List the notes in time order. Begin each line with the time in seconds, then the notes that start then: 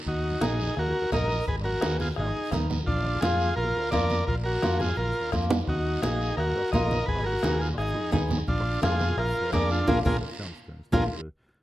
0.07 D#2 D#4 F#4, bombo low, long guiro
0.24 high conga
0.41 A#1 D#4 F#4 G#4 A#4, bombo rim, high conga, short guiro
0.60 short guiro
0.77 D#2 F#4 A#4, bombo rim, long guiro
0.94 high conga
1.12 A#1 D#4 F#4 A#4 D#5, bombo low, bombo rim, high conga, short guiro
1.29 short guiro
1.47 G#1 G#4 B4, bombo low, long guiro
1.64 F#4 A#4, high conga
1.81 D#2 B3 D#4 G#4, bombo rim, high conga, short guiro
2.00 F4 G#4, high conga, short guiro
2.16 G#1 D#4 G#4, bombo rim, long guiro
2.34 high conga
2.51 D#2 B3 D#4 A#4, bombo low, bombo rim, high conga, low conga, short guiro
2.70 low conga, short guiro
2.86 A#1 D4 F4, bombo low, long guiro
3.05 high conga
3.21 F2 A#3 D4 F4 G#4, bombo rim, high conga, short guiro
3.40 short guiro
3.56 A#1 F4 A#4, long guiro
3.75 high conga
3.91 F2 A#3 D4 F4 A#4 D5, bombo low, bombo rim, high conga, short guiro
4.10 high conga, short guiro
4.27 A#1 F4 A#4, bombo low, long guiro
4.44 F#4 A#4, high conga
4.62 F2 A#3 D4 F4, bombo rim, high conga, short guiro
4.79 F4 G#4, high conga, short guiro
4.97 A#1 F4 A#4, long guiro
5.32 F2 A#3 D4 F4, bombo low, bombo rim, short guiro
5.50 low conga, short guiro
5.67 D#2 D#4 F#4, bombo low, long guiro
5.86 high conga
6.02 A#1 A#3 D#4 F#4 G#4, bombo rim, high conga, short guiro
6.21 short guiro
6.37 D#2 F#4 A#4, bombo rim, long guiro
6.56 high conga
6.72 A#1 A#3 D#4 F4 A#4 D#5, bombo low, bombo rim, high conga, short guiro
6.91 high conga, short guiro
7.06 G#1 G#4 B4, bombo low, long guiro
7.24 F#4 A#4, high conga
7.42 D#2 B3 D#4 G#4, bombo rim, high conga, short guiro
7.59 F4 G#4, short guiro
7.78 G#1 D#4 G#4, bombo rim, long guiro
7.96 high conga
8.12 D#2 B3 D#4 G#4, bombo low, bombo rim, high conga, low conga, short guiro
8.30 low conga, short guiro
8.48 A#1 D4 F4, bombo low, long guiro
8.66 high conga
8.82 F2 A#3 D4 F4 G#4, bombo rim, high conga, short guiro
9.00 high conga, short guiro
9.17 A#1 F4 A#4, bombo rim, long guiro
9.36 high conga
9.52 F2 A#3 D4 G#4 A#4 D5, bombo low, bombo rim, high conga, short guiro
9.70 D4 F4, short guiro
9.87 A#1 A#3 D4 F4 G#4 A#4, bombo low, high conga, long guiro
10.04 A#1 A#3 D4 F4 G#4 A#4, bombo low, high conga, long guiro
10.92 A#1 A#3 D4 F4 G#4 A#4, bombo low, high conga, long guiro